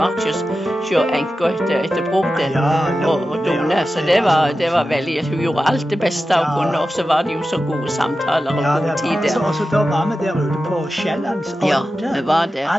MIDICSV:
0, 0, Header, 1, 2, 480
1, 0, Start_track
1, 0, Tempo, 629591
1, 1221, Time_signature, 4, 2, 24, 8
1, 5064, Tempo, 618557
1, 7944, Tempo, 641711
1, 9606, End_track
2, 0, Start_track
2, 0, Title_t, "Grand piano"
2, 0, Program_c, 0, 0
2, 15, Note_on_c, 0, 70, 84
2, 131, Note_on_c, 0, 57, 98
2, 166, Note_off_c, 0, 70, 0
2, 253, Note_off_c, 0, 57, 0
2, 253, Note_on_c, 0, 69, 76
2, 256, Note_on_c, 0, 53, 87
2, 376, Note_off_c, 0, 53, 0
2, 377, Note_on_c, 0, 55, 78
2, 404, Note_off_c, 0, 69, 0
2, 496, Note_off_c, 0, 55, 0
2, 500, Note_on_c, 0, 67, 70
2, 501, Note_on_c, 0, 57, 90
2, 649, Note_off_c, 0, 67, 0
2, 650, Note_off_c, 0, 57, 0
2, 739, Note_on_c, 0, 69, 71
2, 740, Note_on_c, 0, 60, 99
2, 856, Note_on_c, 0, 58, 81
2, 858, Note_off_c, 0, 60, 0
2, 1006, Note_off_c, 0, 58, 0
2, 1098, Note_on_c, 0, 57, 92
2, 1205, Note_off_c, 0, 69, 0
2, 1216, Note_off_c, 0, 57, 0
2, 1218, Note_on_c, 0, 55, 89
2, 1218, Note_on_c, 0, 70, 84
2, 1367, Note_off_c, 0, 55, 0
2, 1367, Note_off_c, 0, 70, 0
2, 1456, Note_on_c, 0, 53, 94
2, 1456, Note_on_c, 0, 72, 77
2, 1574, Note_off_c, 0, 72, 0
2, 1575, Note_on_c, 0, 74, 68
2, 1607, Note_off_c, 0, 53, 0
2, 1694, Note_off_c, 0, 74, 0
2, 1697, Note_on_c, 0, 72, 80
2, 1698, Note_on_c, 0, 52, 95
2, 1848, Note_off_c, 0, 52, 0
2, 1848, Note_off_c, 0, 72, 0
2, 1941, Note_on_c, 0, 50, 92
2, 1942, Note_on_c, 0, 70, 69
2, 2059, Note_off_c, 0, 50, 0
2, 2065, Note_on_c, 0, 52, 88
2, 2092, Note_off_c, 0, 70, 0
2, 2178, Note_on_c, 0, 69, 80
2, 2179, Note_on_c, 0, 53, 95
2, 2181, Note_off_c, 0, 52, 0
2, 2298, Note_off_c, 0, 53, 0
2, 2302, Note_on_c, 0, 55, 85
2, 2453, Note_off_c, 0, 55, 0
2, 2542, Note_on_c, 0, 57, 85
2, 2651, Note_off_c, 0, 69, 0
2, 2661, Note_on_c, 0, 72, 75
2, 2662, Note_off_c, 0, 57, 0
2, 2662, Note_on_c, 0, 53, 81
2, 2781, Note_on_c, 0, 70, 64
2, 2782, Note_off_c, 0, 72, 0
2, 2902, Note_off_c, 0, 70, 0
2, 2905, Note_on_c, 0, 69, 72
2, 3022, Note_on_c, 0, 67, 68
2, 3024, Note_off_c, 0, 69, 0
2, 3134, Note_off_c, 0, 53, 0
2, 3140, Note_on_c, 0, 69, 61
2, 3142, Note_on_c, 0, 54, 72
2, 3143, Note_off_c, 0, 67, 0
2, 3262, Note_on_c, 0, 50, 61
2, 3263, Note_off_c, 0, 54, 0
2, 3375, Note_on_c, 0, 48, 61
2, 3383, Note_off_c, 0, 50, 0
2, 3528, Note_off_c, 0, 48, 0
2, 3621, Note_on_c, 0, 46, 70
2, 3740, Note_on_c, 0, 48, 69
2, 3741, Note_off_c, 0, 46, 0
2, 3890, Note_off_c, 0, 48, 0
2, 3982, Note_on_c, 0, 50, 66
2, 4072, Note_off_c, 0, 69, 0
2, 4094, Note_on_c, 0, 70, 55
2, 4095, Note_on_c, 0, 46, 64
2, 4100, Note_off_c, 0, 50, 0
2, 4216, Note_off_c, 0, 46, 0
2, 4216, Note_on_c, 0, 48, 64
2, 4333, Note_on_c, 0, 50, 70
2, 4337, Note_off_c, 0, 48, 0
2, 4485, Note_off_c, 0, 50, 0
2, 4574, Note_on_c, 0, 53, 74
2, 4691, Note_on_c, 0, 52, 59
2, 4695, Note_off_c, 0, 53, 0
2, 4843, Note_off_c, 0, 52, 0
2, 4935, Note_on_c, 0, 50, 61
2, 5026, Note_off_c, 0, 70, 0
2, 5054, Note_off_c, 0, 50, 0
2, 5055, Note_on_c, 0, 74, 80
2, 5058, Note_on_c, 0, 52, 65
2, 5176, Note_off_c, 0, 74, 0
2, 5178, Note_on_c, 0, 72, 68
2, 5209, Note_off_c, 0, 52, 0
2, 5297, Note_off_c, 0, 72, 0
2, 5301, Note_on_c, 0, 71, 70
2, 5302, Note_on_c, 0, 53, 60
2, 5450, Note_off_c, 0, 71, 0
2, 5451, Note_off_c, 0, 53, 0
2, 5537, Note_on_c, 0, 52, 65
2, 5538, Note_on_c, 0, 69, 75
2, 5656, Note_off_c, 0, 69, 0
2, 5661, Note_on_c, 0, 71, 83
2, 5686, Note_off_c, 0, 52, 0
2, 5781, Note_on_c, 0, 50, 70
2, 5809, Note_off_c, 0, 71, 0
2, 5901, Note_on_c, 0, 72, 71
2, 5929, Note_off_c, 0, 50, 0
2, 6016, Note_off_c, 0, 72, 0
2, 6022, Note_on_c, 0, 48, 73
2, 6023, Note_on_c, 0, 69, 84
2, 6137, Note_off_c, 0, 69, 0
2, 6143, Note_on_c, 0, 70, 73
2, 6258, Note_off_c, 0, 70, 0
2, 6267, Note_on_c, 0, 72, 81
2, 6413, Note_off_c, 0, 72, 0
2, 6486, Note_off_c, 0, 48, 0
2, 6503, Note_on_c, 0, 50, 74
2, 6505, Note_on_c, 0, 76, 82
2, 6614, Note_on_c, 0, 74, 75
2, 6618, Note_off_c, 0, 76, 0
2, 6650, Note_off_c, 0, 50, 0
2, 6735, Note_on_c, 0, 52, 76
2, 6763, Note_off_c, 0, 74, 0
2, 6852, Note_on_c, 0, 72, 80
2, 6883, Note_off_c, 0, 52, 0
2, 6970, Note_off_c, 0, 72, 0
2, 6973, Note_on_c, 0, 75, 82
2, 6974, Note_on_c, 0, 56, 89
2, 7091, Note_off_c, 0, 56, 0
2, 7094, Note_on_c, 0, 53, 85
2, 7211, Note_off_c, 0, 53, 0
2, 7214, Note_on_c, 0, 51, 87
2, 7363, Note_off_c, 0, 51, 0
2, 7440, Note_off_c, 0, 75, 0
2, 7452, Note_on_c, 0, 50, 88
2, 7454, Note_on_c, 0, 74, 78
2, 7571, Note_off_c, 0, 50, 0
2, 7571, Note_on_c, 0, 51, 84
2, 7723, Note_off_c, 0, 51, 0
2, 7821, Note_on_c, 0, 53, 77
2, 7937, Note_on_c, 0, 50, 83
2, 7938, Note_off_c, 0, 53, 0
2, 8052, Note_on_c, 0, 51, 77
2, 8053, Note_off_c, 0, 50, 0
2, 8167, Note_on_c, 0, 53, 78
2, 8170, Note_off_c, 0, 51, 0
2, 8317, Note_off_c, 0, 53, 0
2, 8385, Note_off_c, 0, 74, 0
2, 8411, Note_on_c, 0, 56, 76
2, 8411, Note_on_c, 0, 72, 63
2, 8523, Note_on_c, 0, 55, 70
2, 8527, Note_off_c, 0, 56, 0
2, 8559, Note_off_c, 0, 72, 0
2, 8648, Note_on_c, 0, 70, 65
2, 8674, Note_off_c, 0, 55, 0
2, 8772, Note_on_c, 0, 53, 66
2, 8798, Note_off_c, 0, 70, 0
2, 8888, Note_off_c, 0, 53, 0
2, 8890, Note_on_c, 0, 55, 61
2, 8891, Note_on_c, 0, 71, 59
2, 9008, Note_off_c, 0, 55, 0
2, 9009, Note_on_c, 0, 56, 59
2, 9129, Note_off_c, 0, 56, 0
2, 9129, Note_on_c, 0, 55, 58
2, 9249, Note_on_c, 0, 53, 59
2, 9250, Note_off_c, 0, 55, 0
2, 9371, Note_off_c, 0, 53, 0
2, 9374, Note_on_c, 0, 55, 63
2, 9526, Note_off_c, 0, 55, 0
2, 9606, Note_off_c, 0, 71, 0
2, 9606, End_track
0, 0, End_of_file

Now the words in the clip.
hos enka etter, etter bror din. Ja, Lone, og. Lone. Så Det det var så det var veldig Hun gjorde alt det beste hun kunne, og så var det jo så gode samtaler og god tid der. Så, og så da var vi der ute på Sjællands Ja, vi var der